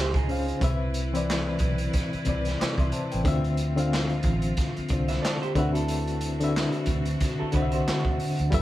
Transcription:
Already playing: fingered electric bass C#2, string section C#3 C4 F4, clean electric guitar G4 C5
0.14 clean electric guitar D#4 G#4, kick, closed hi-hat
0.28 reed electric piano C#3 C#4 C5 F5, open hi-hat
0.48 closed hi-hat
0.60 fingered electric bass C2, reed electric piano C3 C4 B4 E5, string section C4 E4 B4, kick, closed hi-hat
0.94 closed hi-hat
1.13 reed electric piano E3 C4 B4 D5, closed hi-hat
1.30 snare, clap
1.59 fingered electric bass B1, kick, closed hi-hat
1.78 closed hi-hat
1.93 kick, snare, closed hi-hat
2.13 muted fingered electric bass stroke, closed hi-hat
2.25 fingered electric bass C2, reed electric piano C3 C4 B4 D5, kick, closed hi-hat
2.45 snare, closed hi-hat
2.60 reed electric piano D6, muted fingered electric bass stroke, snare, clap
2.78 fingered electric bass C2, reed electric piano E5 C6, kick, closed hi-hat
2.92 reed electric piano C5 A5, closed hi-hat
3.12 fingered electric bass A1, reed electric piano B4 G5, closed hi-hat
3.24 fingered electric bass D2, reed electric piano D3 C4 F4 E5, string section F3 C4 F4, kick, closed hi-hat
3.44 closed hi-hat
3.57 closed hi-hat
3.76 reed electric piano D3 C4 F4 F5, closed hi-hat
3.94 snare, clap
4.09 closed hi-hat
4.23 fingered electric bass A1, kick, closed hi-hat
4.42 closed hi-hat
4.57 kick, snare, closed hi-hat
4.76 muted fingered electric bass stroke, closed hi-hat
4.88 fingered electric bass C2, reed electric piano D3 C4 F4, kick, closed hi-hat
4.93 reed electric piano C5
5.08 clean electric guitar B4 E5, snare, closed hi-hat
5.22 clean electric guitar A4 D5, snare, clap
5.42 clean electric guitar G4 C5, closed hi-hat
5.55 fingered electric bass D2, reed electric piano D3 C4 E4 B4 E5, string section D3 C4 D4 F#4, clean electric guitar F#4 B4, kick, closed hi-hat
5.63 reed electric piano F#4
5.74 clean electric guitar E4 A4, closed hi-hat
5.88 closed hi-hat
6.07 closed hi-hat
6.21 closed hi-hat
6.40 reed electric piano D3 C4 E4 B4 E5, closed hi-hat
6.49 reed electric piano F#4
6.57 snare, clap
6.72 closed hi-hat
6.86 fingered electric bass D2, kick, closed hi-hat
7.05 closed hi-hat
7.20 kick, snare, closed hi-hat
7.39 clean electric guitar E4 A4, muted fingered electric bass stroke
7.52 fingered electric bass C2, reed electric piano D3 C4 F#4 C5 D#5, clean electric guitar F#4 B4, kick, closed hi-hat
7.62 reed electric piano E5
7.72 clean electric guitar F#4 C5, closed hi-hat
7.88 muted fingered electric bass stroke, snare, clap
8.05 fingered electric bass D2, kick
8.20 open hi-hat
8.39 fingered electric bass D2, closed hi-hat
8.50 fingered electric bass G1, string section F3 A3, reed electric piano G3 F4 A4 B4, kick, closed hi-hat
8.54 reed electric piano E5

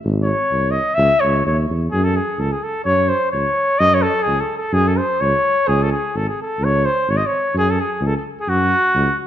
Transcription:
0.05 tuba G#1
0.23 flugelhorn C#5
0.52 tuba C2
0.71 flugelhorn D#5
0.94 tuba C#2, flugelhorn E5
1.20 tuba C#2, flugelhorn C#5
1.46 tuba D#2, flugelhorn C#5
1.70 tuba E2
1.91 tuba F#2, flugelhorn G#4
2.04 flugelhorn A4
2.16 flugelhorn G#4
2.39 tuba C#2, flugelhorn A4
2.52 flugelhorn G#4
2.63 flugelhorn A4
2.85 tuba F#2, flugelhorn C#5
3.09 flugelhorn C5
3.31 tuba C#2, flugelhorn C#5
3.79 tuba F#2, flugelhorn D#5
3.94 flugelhorn C#5
4.02 flugelhorn A4
4.23 tuba C#2, flugelhorn G#4
4.40 flugelhorn A4
4.58 flugelhorn A4
4.72 tuba F#2, flugelhorn G#4
4.88 flugelhorn A4
4.97 flugelhorn C5
5.21 tuba C#2, flugelhorn C#5
5.68 tuba C#2, flugelhorn G#4
5.83 flugelhorn A4
5.92 flugelhorn G#4
6.15 tuba G#1, flugelhorn A4
6.29 flugelhorn G#4
6.42 flugelhorn A4
6.60 tuba C#2
6.64 flugelhorn C#5
6.85 flugelhorn C5
7.08 tuba G#1, flugelhorn C#5
7.17 flugelhorn D#5
7.26 flugelhorn C#5
7.54 tuba F#2, flugelhorn G#4
7.70 flugelhorn A4
7.80 flugelhorn G#4
8.01 tuba C#2
8.06 flugelhorn A4
8.16 flugelhorn A4
8.41 flugelhorn G#4
8.47 tuba F#2, flugelhorn F#4
8.94 tuba C#2

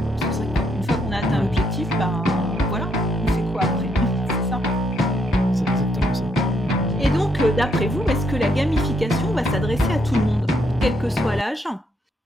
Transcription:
Already playing: picked electric bass D1, overdriven electric guitar D2 A2
0.21 picked electric bass D1, overdriven electric guitar D2 A2, open hi-hat
0.56 overdriven electric guitar D2 A2, kick, open hi-hat
0.89 picked electric bass D1, overdriven electric guitar D2 B2, snare, open hi-hat
1.23 picked electric bass B1, overdriven electric guitar D2 A2, open hi-hat
1.57 picked electric bass A1, overdriven electric guitar A2 E3, kick, open hi-hat
1.91 overdriven electric guitar A2 E3, open hi-hat
2.26 picked electric bass A1, overdriven electric guitar A2 F#3, snare, open hi-hat
2.60 picked electric bass A1, overdriven electric guitar A2 E3, kick, open hi-hat
2.94 picked electric bass A1, overdriven electric guitar A2 E3, open hi-hat
3.28 overdriven electric guitar A2 E3, kick, open hi-hat
3.61 picked electric bass A1, overdriven electric guitar A2 F#3, snare, open hi-hat
3.96 picked electric bass B1, overdriven electric guitar B2 F#3, kick, open hi-hat
4.15 snare
4.29 picked electric bass B1, overdriven electric guitar B2 F#3, open hi-hat
4.64 overdriven electric guitar B2 F#3, open hi-hat
4.99 picked electric bass B1, overdriven electric guitar B2 G#3, snare, open hi-hat
5.33 picked electric bass B1, overdriven electric guitar B2 F#3, kick, open hi-hat
5.67 picked electric bass B1, overdriven electric guitar B2 F#3, open hi-hat
6.01 overdriven electric guitar B2 F#3, kick, open hi-hat
6.36 picked electric bass B1, overdriven electric guitar B2 G#3, snare, open hi-hat
6.70 picked electric bass A1, overdriven electric guitar B2 F#3, open hi-hat
6.88 snare
7.04 picked electric bass G1, overdriven electric guitar G2 D3, kick, open hi-hat
7.38 overdriven electric guitar G2 D3, open hi-hat
7.73 picked electric bass G1, overdriven electric guitar G2 E3, snare, open hi-hat
8.07 picked electric bass G1, overdriven electric guitar G2 D3, kick, open hi-hat
8.41 picked electric bass G1, overdriven electric guitar G2 D3, open hi-hat
8.76 overdriven electric guitar G2 D3, kick, open hi-hat
9.10 picked electric bass G1, overdriven electric guitar G2 E3, snare, open hi-hat
9.45 picked electric bass E1, overdriven electric guitar G2 D3, open hi-hat
9.79 picked electric bass D1, overdriven electric guitar D2 A2, kick, open hi-hat
10.14 overdriven electric guitar D2 A2, open hi-hat
10.48 picked electric bass D1, overdriven electric guitar D2 B2, snare, open hi-hat
10.82 picked electric bass D1, overdriven electric guitar D2 A2, kick, open hi-hat
11.16 picked electric bass D1, overdriven electric guitar D2 A2, open hi-hat

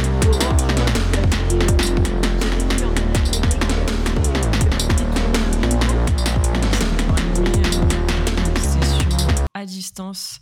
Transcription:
Already playing: detuned saw bass C2
0.04 closed hi-hat
0.22 kick, snare, closed hi-hat
0.33 tambourine
0.41 snare, closed hi-hat, tambourine
0.51 kick
0.59 closed hi-hat
0.69 snare
0.77 detuned saw bass A#1, snare, closed hi-hat
0.87 snare
0.95 detuned saw bass F1, snare, closed hi-hat
1.13 snare, closed hi-hat
1.24 kick
1.32 snare, closed hi-hat
1.50 marimba F4, closed hi-hat
1.61 snare
1.68 kick, closed hi-hat
1.79 snare, tambourine
1.87 closed hi-hat
1.97 kick
2.05 snare, closed hi-hat
2.23 snare, closed hi-hat
2.41 snare, closed hi-hat
2.52 snare
2.60 closed hi-hat
2.70 snare
2.78 detuned saw bass D#1, closed hi-hat
2.97 snare, closed hi-hat
3.15 kick, snare, closed hi-hat
3.25 tambourine
3.33 closed hi-hat, tambourine
3.43 kick, snare
3.51 closed hi-hat
3.61 snare
3.69 snare, closed hi-hat
3.88 snare, closed hi-hat
4.06 snare, closed hi-hat
4.16 detuned saw bass F2, kick
4.24 detuned saw bass C2, closed hi-hat
4.35 snare
4.43 detuned saw bass G#1, closed hi-hat
4.53 snare
4.61 detuned saw bass D#1, kick, closed hi-hat
4.72 snare
4.79 closed hi-hat, tambourine
4.90 kick, snare
4.98 closed hi-hat
5.16 snare, closed hi-hat
5.34 snare, closed hi-hat
5.53 closed hi-hat
5.63 detuned saw bass A#1, snare
5.71 closed hi-hat
5.81 snare
5.89 closed hi-hat
6.07 kick, snare, closed hi-hat
6.18 tambourine
6.26 snare, closed hi-hat, tambourine
6.36 kick
6.44 closed hi-hat
6.55 snare
6.62 detuned saw bass G1, snare, closed hi-hat
6.73 snare
6.80 detuned saw bass D#1, snare, closed hi-hat
6.99 snare, closed hi-hat
7.09 kick
7.17 snare, closed hi-hat
7.35 marimba F4, closed hi-hat
7.46 snare
7.54 kick, closed hi-hat
7.64 snare
7.72 closed hi-hat, tambourine
7.82 kick
7.90 snare, closed hi-hat
8.09 snare, closed hi-hat
8.27 snare, closed hi-hat
8.37 snare
8.45 closed hi-hat
8.56 snare
8.63 detuned saw bass C#2, closed hi-hat
8.82 snare
9.00 kick, snare, closed hi-hat
9.11 tambourine
9.19 closed hi-hat, tambourine
9.29 kick, snare
9.37 closed hi-hat

